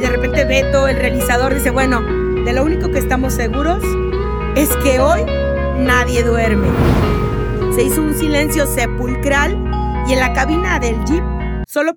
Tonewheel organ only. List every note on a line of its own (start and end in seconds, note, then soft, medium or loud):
0.04 4.66 D#3 medium
0.04 4.66 G#3 medium
0.04 2.35 B3 medium
0.04 4.67 F#4 medium
2.37 4.67 A#4 medium
4.70 7.01 C#3 medium
4.70 11.64 G#3 medium
4.70 7.01 B3 medium
4.70 7.01 F4 medium
7.03 9.34 B2 medium
7.03 11.64 F#4 medium
7.03 9.34 A#4 medium
9.36 11.64 D#3 medium
9.36 11.64 B3 medium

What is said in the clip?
de repente Beto, el realizador, dice, bueno, de lo único que estamos seguros es que hoy nadie duerme. Se hizo un silencio sepulcral y en la cabina del jeep solo